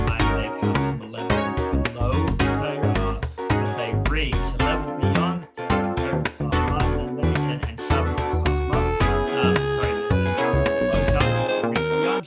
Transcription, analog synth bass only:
0.00 0.15 F#1 medium
0.20 0.42 G#1 medium
0.62 0.72 G#2 medium
0.74 0.97 C#2 loud
1.30 1.52 G#2 loud
1.73 1.83 C#2 medium
2.00 2.10 G#1 medium
2.13 2.25 F1 medium
2.28 2.38 F#1 medium
2.40 2.62 G#1 loud
2.83 2.93 G#2 loud
2.95 3.17 G#1 medium
3.50 3.73 G#2 loud
3.93 4.03 G#1 medium
4.05 4.27 G#1 medium
4.32 4.61 F1 medium
4.60 4.82 G1 medium
5.03 5.13 G2 loud
5.15 5.37 F2 loud
5.70 5.92 G2 medium
6.13 6.23 D#2 medium
6.40 6.50 D2 medium
6.52 6.65 E1 medium
6.68 6.78 F#1 medium
6.80 7.02 E1 loud
7.23 7.33 E2 loud
7.35 7.58 D2 loud
7.90 8.13 E2 loud
8.33 8.43 E2 medium
8.45 8.68 D2 medium
8.73 8.95 E1 medium
9.00 9.23 F#1 loud
9.43 9.57 F#2 loud
9.55 9.78 C#2 loud
10.10 10.33 F#2 loud
10.53 10.63 C#2 medium
10.81 10.91 B1 medium
10.93 11.05 F#1 medium
11.08 11.18 G#1 medium
11.20 11.43 A#1 loud
11.63 11.77 A#2 loud
11.75 11.98 D#2 medium

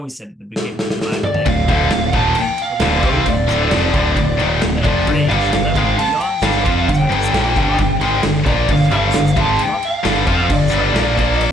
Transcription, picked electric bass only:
1.46 1.67 D1 medium
1.68 1.89 D1 medium
1.92 2.12 D1 medium
2.13 2.34 D#1 medium
2.80 3.02 D1 medium
3.03 3.24 C2 medium
3.27 3.47 D1 medium
3.49 3.70 D1 loud
3.71 3.92 F1 medium
3.94 4.15 D1 loud
4.16 4.37 D1 medium
4.40 4.61 D#1 loud
4.63 4.83 D1 medium
4.85 5.06 F1 loud
5.07 5.28 G1 medium
5.31 5.51 G1 loud
5.53 5.74 G1 medium
5.76 5.96 G#1 loud
6.42 6.63 G1 loud
6.66 6.87 F2 medium
6.88 7.09 G1 medium
7.09 7.31 G1 loud
7.33 7.54 A#1 loud
7.57 7.77 G1 loud
7.79 7.99 G1 medium
8.00 8.21 G#1 medium
8.24 8.44 G1 medium
8.46 8.67 A#1 loud
8.68 8.89 G1 medium
8.92 9.12 G1 loud
9.16 9.36 G1 medium
9.37 9.58 G#1 loud
10.05 10.26 G1 medium
10.27 10.48 F2 loud
10.50 10.71 G1 medium
10.73 10.93 G1 medium
10.94 11.15 A#1 medium
11.18 11.51 A#1 loud

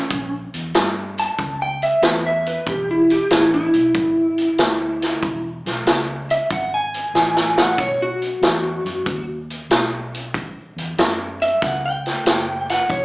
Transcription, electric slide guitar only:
0.00 0.31 C#4 medium
1.19 1.60 A5 medium
1.62 1.82 G5 medium
1.83 2.03 E5 loud
2.04 2.24 B4 medium
2.26 2.46 E5 medium
2.47 2.67 B4 medium
2.69 2.89 G4 loud
2.91 3.10 E4 loud
3.12 3.31 G4 loud
3.33 3.52 E4 medium
3.54 5.41 E4 loud
6.31 6.51 E5 medium
6.52 6.72 F#5 medium
6.74 7.56 G#5 loud
7.59 7.79 F#5 medium
7.80 8.00 C#5 loud
8.02 9.25 F#4 loud
11.42 11.62 E5 medium
11.64 11.83 F#5 medium
11.86 12.67 G5 loud
12.70 12.90 F#5 loud
12.91 13.04 C#5 medium

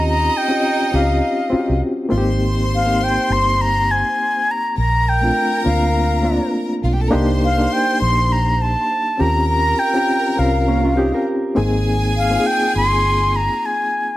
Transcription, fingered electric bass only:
0.00 0.28 D#2 loud
0.94 1.20 C#2 medium
1.53 muted fingered electric bass stroke soft
1.69 1.80 C2 medium
2.12 3.17 G#1 loud
3.30 4.02 G1 medium
4.78 5.30 A#1 medium
5.66 6.38 D2 medium
6.84 7.10 B1 loud
7.13 7.66 C2 medium
8.02 8.74 A#1 loud
9.20 9.73 D#2 loud
10.39 11.11 C2 medium
11.57 12.36 G#1 loud
12.76 13.48 G1 medium

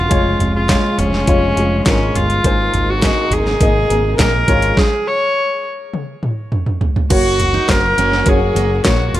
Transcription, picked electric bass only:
0.11 0.35 F1 medium
0.40 0.76 F1 medium
0.99 1.23 F1 medium
1.28 1.52 F1 medium
1.56 1.80 F1 medium
1.86 2.10 G#1 medium
2.14 2.38 G1 medium
2.45 2.68 G#1 loud
2.74 3.09 G#1 medium
3.31 3.55 G#1 medium
3.61 3.85 G#1 medium
3.90 4.14 G#1 medium
4.19 4.43 A#1 medium
4.48 4.72 G#1 medium
7.10 7.58 F#1 loud
7.69 7.92 F#1 loud
7.97 8.21 F#1 medium
8.26 8.50 F#1 medium
8.55 8.79 F#1 medium
8.85 9.09 A#1 medium
9.13 9.19 E1 medium

